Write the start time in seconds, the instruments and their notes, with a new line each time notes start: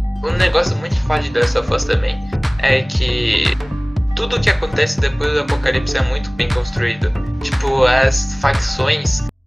Already playing: fm bass G1
0.04 marimba G3
0.29 fm bass D1, marimba D3, mid tom, muted conga, low conga
0.41 kick, clap
0.55 marimba G3
0.66 fm bass G2, marimba D3, mid tom, muted conga, high conga, low conga
0.91 fm bass F1, marimba A#3, kick, high conga
1.06 marimba D4, mid tom
1.16 fm bass C2, djembe slap, muted conga, high conga
1.31 marimba C4
1.42 kick, clap
1.57 marimba D3, muted conga, djembe tone
1.68 fm bass G1, marimba D4, high conga, low conga
1.82 djembe tone
1.93 fm bass G1, marimba G3, kick, muted conga, high conga
2.08 marimba G3
2.33 fm bass D1, marimba D3, mid tom, muted conga, high conga, low conga
2.44 kick, clap
2.58 marimba G3
2.69 fm bass G2, marimba D3, mid tom, muted conga, high conga, low conga
2.95 fm bass F1, marimba A#3, kick
3.09 marimba D4, low conga
3.20 fm bass C2, mid tom, muted conga
3.34 marimba C4, djembe tone
3.46 kick, clap
3.60 marimba D3, muted conga, djembe slap
3.71 fm bass G1, marimba D4
3.96 fm bass G1, marimba G3, kick, muted conga
4.11 marimba G3
4.36 fm bass D1, marimba D3, mid tom, muted conga, low conga
4.47 kick, clap
4.62 marimba G3
4.73 fm bass G2, marimba D3, mid tom, muted conga, high conga, low conga
4.98 fm bass F1, marimba A#3, kick, high conga
5.13 marimba D4, mid tom
5.23 fm bass C2, djembe slap, muted conga, high conga
5.38 marimba C4
5.49 kick, clap
5.63 marimba D3, muted conga, djembe tone
5.74 fm bass G1, marimba D4, high conga, low conga
5.89 djembe tone
6.00 fm bass G1, marimba G3, kick, muted conga, high conga
6.14 marimba G3
6.39 fm bass D1, marimba D3, mid tom, muted conga, high conga, low conga
6.51 kick, clap
6.65 marimba G3
6.76 fm bass G2, marimba D3, mid tom, muted conga, high conga, low conga
7.01 fm bass F1, marimba A#3, kick, djembe tone
7.15 marimba D4, low conga
7.26 fm bass C2, mid tom, muted conga
7.41 marimba C4, djembe tone
7.52 kick, clap
7.67 marimba D3, djembe slap, muted conga
7.78 fm bass G1, marimba D4
8.03 fm bass G1, marimba G3, kick, muted conga
8.18 marimba G3
8.43 fm bass D1, marimba D3, mid tom, muted conga, low conga
8.54 kick, clap
8.69 marimba G3
8.79 fm bass G2, marimba D3, mid tom, muted conga, high conga, low conga
9.05 fm bass F1, marimba A3, kick, high conga
9.20 marimba D4, mid tom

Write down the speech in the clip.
um negócio muito foda de Last of Us também é que tudo que acontece depois do apocalipse é muito bem construído. Tipo, as facções